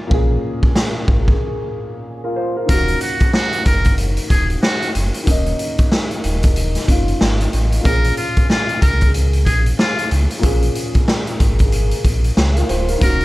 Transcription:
0.07 grand piano A#2 A#3
0.11 sub bass A#1, grand piano C#4 G#4, kick
0.63 kick
0.76 snare
1.08 sub bass G#1, kick
1.28 kick
2.24 grand piano F4 A#4
2.36 grand piano F4 C5
2.56 grand piano F4 A#4
2.65 sub bass D#1, grand piano D#3 A#3, muted trumpet A#4, kick, closed hi-hat
2.70 grand piano C#4 F#4
2.88 closed hi-hat
3.01 muted trumpet F#4, closed hi-hat
3.20 kick, closed hi-hat
3.33 muted trumpet F#4, snare
3.52 closed hi-hat
3.65 sub bass F#1, muted trumpet A#4, kick, closed hi-hat
3.84 kick, closed hi-hat
3.98 closed hi-hat
4.17 closed hi-hat
4.30 sub bass D#1, muted trumpet G#4, kick, closed hi-hat
4.50 closed hi-hat
4.63 muted trumpet F#4, snare
4.82 closed hi-hat
4.95 sub bass F#1, closed hi-hat
5.14 closed hi-hat
5.24 sub bass D#1, grand piano D#3 A#3, kick, closed hi-hat
5.29 grand piano C#4 D#4
5.46 closed hi-hat
5.59 closed hi-hat
5.78 kick, closed hi-hat
5.92 snare
6.11 closed hi-hat
6.24 sub bass D#1, closed hi-hat
6.43 kick, closed hi-hat
6.56 closed hi-hat
6.75 snare, closed hi-hat
6.87 sub bass F#1, grand piano D#3 A#3 C#4 F4, kick, closed hi-hat
7.08 closed hi-hat
7.21 sub bass G#1, snare
7.40 closed hi-hat
7.53 sub bass A1, closed hi-hat
7.72 closed hi-hat
7.81 grand piano A#2 A#3, closed hi-hat
7.85 sub bass A#1, grand piano C#4 G#4, muted trumpet A#4, kick
8.04 closed hi-hat
8.17 muted trumpet F4, closed hi-hat
8.36 kick, closed hi-hat
8.49 muted trumpet F4, snare
8.69 closed hi-hat
8.81 sub bass C#2, muted trumpet A#4, kick, closed hi-hat
9.01 kick, closed hi-hat
9.14 closed hi-hat
9.33 closed hi-hat
9.46 sub bass A#1, muted trumpet G#4, kick, closed hi-hat
9.66 closed hi-hat
9.79 muted trumpet F4, snare
9.98 closed hi-hat
10.11 sub bass C#2, closed hi-hat
10.30 closed hi-hat
10.39 grand piano A#2 A#3, closed hi-hat
10.43 sub bass A#1, grand piano C#4 G#4, kick
10.62 closed hi-hat
10.75 closed hi-hat
10.94 kick, closed hi-hat
11.08 snare
11.27 closed hi-hat
11.40 sub bass G#1, kick, closed hi-hat
11.59 kick, closed hi-hat
11.72 closed hi-hat
11.91 closed hi-hat
12.05 sub bass A#1, kick, closed hi-hat
12.24 closed hi-hat
12.37 sub bass C#2, snare
12.56 grand piano F4 A#4, closed hi-hat
12.69 sub bass D1, grand piano F4 C5, closed hi-hat
12.88 grand piano F4 A#4, closed hi-hat
12.97 grand piano D#3 A#3, closed hi-hat
13.01 sub bass D#1, grand piano C#4 F#4, muted trumpet A#4, kick
13.21 closed hi-hat

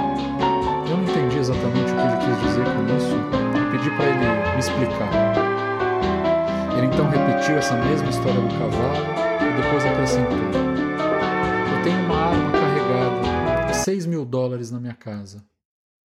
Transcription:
Already playing: upright bass C#2, nylon-string guitar C#3 G3 B3 F4, string section G3 B3 F4 C#5, grand piano G#5
0.15 snare, shaker
0.39 upright bass C#2, nylon-string guitar A3 C4 F#4, kick, cross-stick, snare, shaker
0.43 grand piano A#5
0.60 upright bass D2, nylon-string guitar D3, string section C4 F#4 A4 D5, kick, snare, shaker
0.67 grand piano A5
0.84 snare, shaker
1.06 nylon-string guitar A3 C4 F#4, cross-stick, snare, shaker
1.29 kick, snare, shaker
1.52 upright bass G1, nylon-string guitar G2 F#3 B3 D4, flute F#4, string section F#4 D5 F#5 B5, kick, snare, crash
1.74 nylon-string guitar F#3 B3 D4, cross-stick, snare
1.97 grand piano E4, tine electric piano F#5, snare
2.19 grand piano D4, kick, snare
2.41 upright bass D2, nylon-string guitar D3 F#3 B3 D4, grand piano D4, kick, cross-stick, snare
2.64 upright bass D2, grand piano C4, snare
2.87 nylon-string guitar F#3 B3 D4, grand piano B3, snare
3.09 upright bass G1, grand piano D4, kick, snare
3.31 upright bass A#1, nylon-string guitar A#2 G#3 C4 D4, grand piano C4, string section G#4 A#5 C6, flute G#4, kick, cross-stick, snare
3.54 nylon-string guitar G#3 C4 D4, grand piano D4, snare
3.77 snare
3.99 grand piano F4, kick, cross-stick, snare
4.21 upright bass F2, nylon-string guitar F3 G#3 C4 D4, tine electric piano D5, kick, snare
4.44 upright bass F2, snare
4.66 nylon-string guitar G#3 C4 D4, cross-stick, snare
4.89 upright bass A#1, kick, snare
5.11 upright bass A1, nylon-string guitar A2 G3 C4 E4, string section G3 E5 A5, grand piano E4, flute G4, kick, snare
5.33 nylon-string guitar G3 C4 E4, grand piano G4, cross-stick, snare
5.56 snare
5.79 grand piano F#4, kick, snare
6.01 upright bass E2, nylon-string guitar E3 G3 C4 E4, kick, cross-stick, snare
6.24 upright bass E2, grand piano E4, snare
6.47 nylon-string guitar G3 C4 E4, snare
6.68 upright bass A1, grand piano D#4, kick, snare
6.91 upright bass D#2, nylon-string guitar D#3 G3 C#4 F4, flute G4, string section D#5 F5 C#6, kick, cross-stick, snare
7.07 grand piano D#4
7.14 nylon-string guitar G3 C#4 F4, grand piano C#4, tine electric piano F5, snare
7.37 snare
7.59 kick, cross-stick, snare
7.81 upright bass A#1, nylon-string guitar A#2 G3 C#4 F4, kick, snare
8.04 upright bass A#1, snare
8.26 nylon-string guitar G3 C#4 F4, cross-stick, snare
8.49 upright bass D#2, kick, snare
8.71 upright bass F2, nylon-string guitar F3 A3 D4 G4, string section A4 G5 D6, flute A4, kick, snare, shaker
8.93 cross-stick, snare, shaker
9.16 grand piano E4, snare, shaker
9.39 nylon-string guitar A3 D4 G4, grand piano D4, kick, snare, shaker
9.61 upright bass C2, nylon-string guitar C3, tine electric piano D5, kick, cross-stick, snare, shaker
9.84 upright bass C2, nylon-string guitar A3 D4 G4, grand piano C4, snare, shaker
10.07 grand piano B3, snare, shaker
10.30 upright bass F2, nylon-string guitar F#3 C4, grand piano D4, kick, snare, shaker
10.52 upright bass D2, nylon-string guitar D3, grand piano C4, flute A4, string section C5 D#5 F#5 D6, kick, cross-stick, snare, shaker
10.75 grand piano D4, snare, shaker
10.97 grand piano D#4, snare, shaker
11.12 grand piano G4
11.20 nylon-string guitar F#3 C4 D#4, grand piano F#4, tine electric piano C5, kick, cross-stick, snare, shaker
11.43 upright bass A1, nylon-string guitar A2, kick, snare, shaker
11.65 upright bass A1, nylon-string guitar F#3 C4 D#4, snare, shaker
11.88 cross-stick, snare, shaker
12.10 upright bass D2, tine electric piano A4, kick, snare, shaker
12.31 upright bass G1, nylon-string guitar G2 F#3 B3 D4, grand piano D4, flute F#4, string section B4 B5, kick, snare, shaker
12.54 nylon-string guitar F#3 B3 D4, grand piano G4, cross-stick, snare, shaker
12.77 nylon-string guitar F#3 B3 D4, snare, shaker
13.00 grand piano F#4, kick, snare, shaker
13.22 upright bass E1, nylon-string guitar E3 B3 D4 G#4, flute G#4, string section E5 G#5, kick, cross-stick, snare, shaker
13.45 upright bass B1, grand piano E4, snare, shaker
13.68 nylon-string guitar B3 D4 G#4, snare, shaker

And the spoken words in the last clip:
Eu não entendi exatamente o que ele quis dizer com isso, e pedi para ele me explicar. Ele então repetiu essa mesma história do cavalo e depois acrescentou: Eu tenho uma arma carregada e seis mil dólares na minha casa.